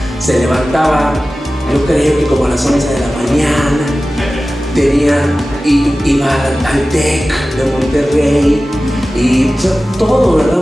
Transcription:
Already playing: A1 A3 C4 D#4 A4 D#5 C6
0.09 closed hi-hat
0.24 D#2, closed hi-hat, shaker
0.39 closed hi-hat, shaker
0.54 A1, kick, snare, closed hi-hat, shaker
0.69 A3 C4 D#4 A4, closed hi-hat, shaker
0.85 A1, open hi-hat, shaker
1.00 closed hi-hat, shaker
1.15 C2 C4 D#4 G4 D5 C6, kick, closed hi-hat, shaker
1.30 closed hi-hat
1.45 C2, closed hi-hat, shaker
1.60 closed hi-hat, shaker
1.75 C2, kick, snare, closed hi-hat, shaker
1.91 closed hi-hat, shaker
2.06 C2 C4, open hi-hat, shaker
2.21 closed hi-hat, shaker
2.36 C2, kick, closed hi-hat, shaker
2.51 closed hi-hat
2.66 G1 C4 D4 D#4 G4, closed hi-hat, shaker
2.82 closed hi-hat, shaker
2.97 C2 A#3, kick, snare, closed hi-hat, shaker
3.12 closed hi-hat, shaker
3.27 C2, open hi-hat, shaker
3.42 closed hi-hat, shaker
3.57 A#1 A#3 D4 G4 A4 A5 D6, kick, closed hi-hat, shaker
3.72 closed hi-hat
3.87 A#1 D4, closed hi-hat, shaker
4.03 closed hi-hat, shaker
4.18 A#1, kick, snare, closed hi-hat, shaker
4.33 closed hi-hat, shaker
4.48 A#1, open hi-hat, shaker
4.63 closed hi-hat, shaker
4.78 A#1, kick, closed hi-hat, shaker
4.94 closed hi-hat
5.09 F2 A#3 D4 G4 A4, closed hi-hat, shaker
5.24 closed hi-hat, shaker
5.39 A#1, kick, snare, closed hi-hat, shaker
5.54 closed hi-hat, shaker
5.69 A#1, open hi-hat, shaker
5.85 closed hi-hat, shaker
6.00 D2 A3 D4 G4 A4 D5, kick, closed hi-hat, shaker
6.15 closed hi-hat
6.30 D2, closed hi-hat, shaker
6.45 closed hi-hat, shaker
6.60 D2, kick, snare, closed hi-hat, shaker
6.76 closed hi-hat, shaker
6.90 D2 C4, open hi-hat, shaker
7.06 closed hi-hat, shaker
7.21 D2, kick, closed hi-hat, shaker
7.36 closed hi-hat
7.51 A1 A3 D4 G4 A4, closed hi-hat, shaker
7.67 closed hi-hat, shaker
7.81 D2 A3, kick, snare, closed hi-hat, shaker
7.97 closed hi-hat, shaker
8.12 D2, open hi-hat, shaker
8.27 closed hi-hat, shaker
8.42 A1 A3 C4 D#4 A4 D#5 C6, kick, closed hi-hat, shaker
8.57 closed hi-hat
8.72 A1 G3, closed hi-hat, shaker
8.88 closed hi-hat, shaker
9.03 A1, kick, snare, closed hi-hat, shaker
9.18 closed hi-hat, shaker
9.33 A1, open hi-hat, shaker
9.48 closed hi-hat, shaker
9.63 A2, kick, snare, closed hi-hat, shaker
9.79 closed hi-hat, shaker
9.94 A1, closed hi-hat, shaker
10.09 closed hi-hat, shaker
10.24 A1, kick, snare, closed hi-hat, shaker
10.39 A3 C4 D#4 A4, snare, closed hi-hat, shaker

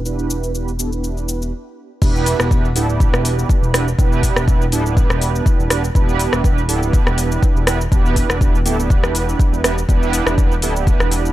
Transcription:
Already playing: E1
0.05 B3 D4 E4 G4 B4, shaker
0.19 shaker
0.30 shaker
0.43 shaker
0.54 B3 D4 E4 G4 B4, shaker
0.68 shaker
0.79 B3 D4 E4 G4 A4, shaker
0.92 B3 D4 E4 G4 B4, shaker
1.04 shaker
1.17 shaker
1.29 shaker
1.42 shaker
2.02 E1 B3 D4 E4 G4 B4, kick, crash, shaker
2.16 shaker
2.26 open hi-hat, shaker
2.40 E1, cross-stick, shaker
2.51 B3 D4 E4 G4 B4, kick, shaker
2.65 shaker
2.76 D1 B3 D4 E4 G4 A4, open hi-hat, shaker
2.89 B3 D4 E4 G4 B4, shaker
3.00 kick, shaker
3.13 E1, cross-stick, shaker
3.25 open hi-hat, shaker
3.39 shaker
3.49 kick, shaker
3.63 E1, shaker
3.74 B3 D4 E4 G4 B4, cross-stick, open hi-hat, shaker
3.88 shaker
3.98 E1 B3 D4 E4 G4 B4, kick, shaker
4.12 shaker
4.23 kick, open hi-hat, shaker
4.36 E1, cross-stick, shaker
4.48 B3 D4 E4 G4 B4, kick, shaker
4.62 shaker
4.72 D1 B3 D4 E4 G4 A4, open hi-hat, shaker
4.86 B3 D4 E4 G4 B4, shaker
4.97 kick, shaker
5.10 E1, cross-stick, shaker
5.21 open hi-hat, shaker
5.35 shaker
5.46 kick, shaker
5.59 E1, shaker
5.70 B3 D4 E4 G4 B4, cross-stick, open hi-hat, shaker
5.84 shaker
5.95 E1 B3 D4 E4 G4 B4, kick, shaker
6.09 shaker
6.19 open hi-hat, shaker
6.33 E1, cross-stick, shaker
6.44 B3 D4 E4 G4 B4, kick, shaker
6.58 shaker
6.69 D1 B3 D4 E4 G4 A4, open hi-hat, shaker
6.82 B3 D4 E4 G4 B4, shaker
6.93 kick, shaker
7.07 E1, cross-stick, shaker
7.18 open hi-hat, shaker
7.32 shaker
7.43 kick, shaker
7.56 E1, shaker
7.67 B3 D4 E4 G4 B4, cross-stick, open hi-hat, shaker
7.81 shaker
7.92 E1 B3 D4 E4 G4 B4, kick, shaker
8.06 shaker
8.16 kick, open hi-hat, shaker
8.29 E1, cross-stick, shaker
8.41 B3 D4 E4 G4 B4, kick, shaker
8.55 shaker
8.65 D1 B3 D4 E4 G4 A4, open hi-hat, shaker
8.79 B3 D4 E4 G4 B4, shaker
8.90 kick, shaker
9.03 E1, cross-stick, shaker
9.15 open hi-hat, shaker
9.29 shaker
9.39 kick, shaker
9.52 E1, shaker
9.64 B3 D4 E4 G4 B4, cross-stick, open hi-hat, shaker
9.78 shaker
9.89 E1 B3 D4 E4 G4 B4, kick, shaker
10.03 shaker
10.13 open hi-hat, shaker
10.26 E1, cross-stick, shaker
10.38 B3 D4 E4 G4 B4, kick, shaker
10.52 shaker
10.62 D1 B3 D4 E4 G4 A4, open hi-hat, shaker
10.76 B3 D4 E4 G4 B4, shaker
10.87 kick, shaker
11.00 E1, cross-stick, shaker
11.11 open hi-hat, shaker
11.26 shaker

